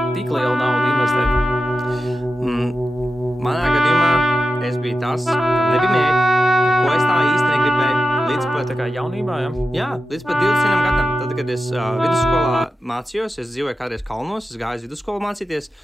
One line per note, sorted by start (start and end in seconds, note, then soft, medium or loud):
0.00 10.10 B2 soft
0.00 0.12 E4 medium
0.33 0.40 E4 medium
0.39 2.02 D4 medium
3.63 4.68 D4 loud
5.27 5.35 E4 medium
5.33 5.41 D4 medium
5.40 5.80 E4 medium
5.79 6.89 F#4 loud
6.88 8.20 D4 medium
8.19 8.30 E4 medium
8.29 8.39 D4 medium
8.38 8.49 C4 medium
8.47 8.56 D4 medium
10.27 12.64 B2 soft
10.27 11.35 D4 medium
11.98 12.48 E4 medium
12.53 12.64 E4 medium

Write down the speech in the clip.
tik lielu naudu investēt? Mm, manā gadījumā es biju tas, kam nebija mērķi, neko es tā īsti negribēju. Līdz pat tā kā jaunībā, ja? jā, līdz pat 20 gadam. Tad, kad es uh, vidusskolā mācījos, es dzīvoju kādreiz kalnos, es gāju uz vidusskolu mācīties.